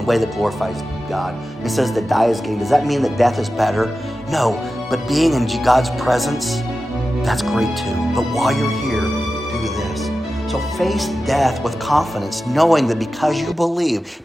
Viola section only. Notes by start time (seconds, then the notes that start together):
0.03 A3 D4
0.56 A3 D4
1.57 A3 C#4
1.83 A3 C#4
2.06 A3 C#4
2.30 A3 C#4
2.55 A3 C#4
2.79 A3 C#4
3.04 B3 E4
3.29 B3 E4
3.53 B3 E4
3.76 B3 E4
3.99 C#4 E4
4.25 C#4 E4
4.50 B3 D4
4.74 B3 D4
4.98 B3 D4
5.23 B3 D4
5.47 B3 D4
5.72 B3 D4
5.95 C#4 E4
6.20 C#4 E4
6.43 C#4 E4
6.66 C#4 E4
6.90 B3 D4
7.14 B3 D4
7.38 G#3 E4
7.62 B3 D4
7.86 G#3 E4
8.10 B3 D4
8.34 C#4 E4
8.58 A3 C#4
8.80 D3 F#4
9.06 F#3 D4
9.28 D3 F#4
9.52 F#3 D4
9.75 D3 F#4
9.99 F#3 D4
10.23 A3 E4
10.72 F#3 F#4
11.21 B3 E4
11.71 A3 E4
12.22 A3 E4
12.98 B3
13.21 C#4
13.46 G#4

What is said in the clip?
a way that glorifies God. And it says that die is gain. Does that mean that death is better? No, but being in God's presence, that's great too. But while you're here, do this. So face death with confidence, knowing that because you believe,